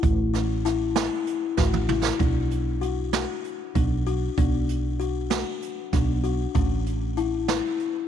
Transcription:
0.03 1.07 A1 medium
0.03 kick medium
0.03 closed hi-hat medium
0.34 0.54 C#4 medium
0.34 snare soft
0.34 closed hi-hat medium
0.65 0.85 E4 medium
0.65 snare soft
0.65 closed hi-hat medium
0.96 1.36 E4 medium
0.96 snare loud
0.96 closed hi-hat medium
1.27 closed hi-hat medium
1.57 2.10 A1 medium
1.57 1.78 F#4 medium
1.57 kick medium
1.57 snare medium
1.73 mid tom medium
1.89 2.09 E4 medium
1.89 mid tom medium
2.04 snare medium
2.19 3.24 B1 medium
2.19 2.60 D4 medium
2.19 kick loud
2.19 closed hi-hat medium
2.51 closed hi-hat medium
2.81 3.02 F#4 medium
2.81 closed hi-hat medium
3.13 3.53 F#4 medium
3.13 snare loud
3.13 closed hi-hat medium
3.44 closed hi-hat medium
3.75 4.27 B1 medium
3.75 3.95 D4 medium
3.75 kick medium
3.75 closed hi-hat medium
4.07 4.27 F#4 medium
4.07 closed hi-hat medium
4.38 5.42 B1 medium
4.38 4.78 D4 medium
4.38 kick medium
4.38 closed hi-hat medium
4.69 closed hi-hat medium
5.00 5.20 F#4 medium
5.00 closed hi-hat medium
5.30 5.71 F#4 medium
5.30 snare medium
5.30 closed hi-hat medium
5.62 closed hi-hat medium
5.93 6.45 B1 medium
5.93 6.13 D4 medium
5.93 kick medium
5.93 snare soft
5.93 closed hi-hat medium
6.24 6.44 F#4 medium
6.24 closed hi-hat medium
6.55 7.59 A1 medium
6.55 6.95 C#4 medium
6.55 kick medium
6.55 closed hi-hat medium
6.86 closed hi-hat medium
7.17 7.37 E4 medium
7.17 closed hi-hat medium
7.48 7.89 E4 medium
7.48 snare loud
7.48 closed hi-hat medium
7.79 closed hi-hat medium

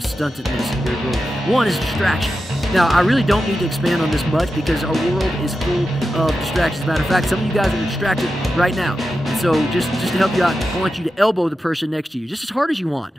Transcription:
0.04 kick loud
0.04 crash medium
0.45 0.71 C#1 loud
0.45 0.72 C#2 loud
0.45 kick loud
0.59 snare loud
0.59 crash medium
0.72 0.85 C#1 medium
0.72 0.86 C#2 medium
0.72 kick medium
0.86 1.12 D1 loud
0.86 1.13 D2 loud
0.86 kick medium
1.13 1.64 C#1 medium
1.13 1.67 C#2 loud
1.13 kick loud
1.13 crash medium
1.67 1.80 F#1 loud
1.67 1.81 F#2 loud
1.67 snare medium
1.82 1.94 C#1 medium
1.82 1.95 C#2 loud
1.82 kick medium
1.95 2.20 D1 loud
1.95 2.22 D2 loud
1.95 mid tom loud
2.08 floor tom medium
2.22 2.35 C#1 medium
2.22 2.34 C#2 loud
2.22 kick loud
2.22 crash loud
2.22 crash medium
2.35 2.48 C#1 soft
2.35 muted distorted electric guitar stroke medium
2.50 2.62 C#1 medium
2.50 2.63 C#2 medium
2.63 2.76 D1 medium
2.63 2.76 D2 loud
2.63 kick loud
2.76 2.90 C#1 medium
2.76 2.90 C#2 medium
2.76 snare loud
2.76 crash medium
2.90 3.03 E1 medium
2.90 3.03 E2 loud
2.90 kick loud
3.04 3.16 C#1 medium
3.04 3.16 C#2 medium
3.17 3.30 C#1 medium
3.17 3.30 C#2 medium
3.31 3.56 A1 medium
3.31 3.57 A2 loud
3.31 kick loud
3.31 crash medium
3.58 3.70 C#1 medium
3.58 3.71 C#2 medium
3.72 3.84 C#1 medium
3.72 3.85 C#2 medium
3.85 4.10 C#1 medium
3.85 4.12 C#2 loud
3.85 snare loud
3.85 crash medium
4.13 4.25 E1 loud
4.13 4.26 E2 loud
4.13 kick loud
4.26 4.51 C#1 medium
4.26 4.48 C#2 medium
4.40 kick loud
4.40 crash medium
4.53 4.65 C#1 medium
4.53 4.66 C#2 medium
4.67 4.79 C#1 medium
4.67 4.80 C#2 loud
4.67 kick loud
4.80 4.93 C#1 medium
4.80 4.94 C#2 medium
4.94 5.06 A1 loud
4.94 5.07 A2 loud
4.94 snare loud
4.94 crash medium
5.08 5.19 C#1 medium
5.08 5.20 C#2 medium
5.21 5.32 C#1 loud
5.21 5.33 C#2 loud
5.21 kick loud
5.34 5.59 C#1 loud
5.34 5.56 C#2 medium
5.48 crash medium
5.61 5.74 D1 loud
5.61 5.74 D2 loud
5.61 kick loud
5.75 5.87 C#1 medium
5.75 5.88 C#2 medium
5.88 6.00 C#1 medium
5.88 6.01 C#2 medium
6.01 6.14 C#1 medium
6.01 6.14 C#2 medium
6.01 snare loud
6.01 crash medium
6.15 6.27 C#1 medium
6.15 6.28 C#2 medium
6.29 6.54 C#1 loud
6.29 6.55 C#2 loud
6.29 kick loud
6.55 6.68 C#1 loud
6.55 6.68 C#2 loud
6.55 kick loud
6.55 crash medium
6.70 6.82 C#1 soft
6.70 muted distorted electric guitar stroke medium
6.82 6.96 C#1 medium
6.82 6.96 C#2 medium
6.96 7.09 D1 loud
6.96 7.09 D2 loud
6.96 kick loud
7.10 7.23 C#1 medium
7.10 7.23 C#2 medium
7.10 snare loud
7.10 crash medium
7.23 7.36 E1 loud
7.23 7.36 E2 medium
7.23 kick loud
7.38 7.49 C#1 medium
7.38 7.49 C#2 medium
7.50 7.63 C#1 medium
7.50 7.64 C#2 medium
7.64 7.89 A1 loud
7.64 7.90 A2 loud
7.64 kick loud
7.64 crash medium
7.91 8.02 C#1 medium
7.91 8.04 C#2 medium
8.04 8.16 C#1 medium
8.04 8.16 C#2 medium
8.17 8.43 C#1 loud
8.17 8.44 C#2 loud
8.17 snare loud
8.17 crash medium
8.45 8.57 E1 loud
8.45 8.58 E2 loud
8.45 kick loud
8.58 8.83 C#1 medium
8.58 8.80 C#2 medium
8.72 snare medium
8.85 8.97 C#1 medium
8.85 8.97 C#2 medium
8.98 9.11 C#1 loud
8.98 9.11 C#2 loud
8.98 snare medium
9.12 9.25 C#1 medium
9.12 9.25 C#2 medium
9.25 9.38 A1 medium
9.25 9.38 A2 loud
9.25 snare medium
9.38 9.51 C#1 medium
9.38 9.52 C#2 medium
9.52 9.78 A1 loud
9.52 9.79 A2 loud
9.52 snare medium
9.80 10.05 E1 medium
9.80 10.06 E2 loud
9.80 snare medium
9.93 snare medium
10.06 10.32 C#1 loud
10.06 10.33 C#2 loud
10.06 snare loud
10.20 snare medium
10.34 10.60 D1 loud
10.34 10.60 D2 loud
10.34 snare loud
10.47 snare medium
10.61 10.87 C#1 loud
10.61 10.83 C#2 loud
10.61 10.84 G#2 loud
10.61 10.84 C#3 loud
10.61 kick loud
10.61 crash loud

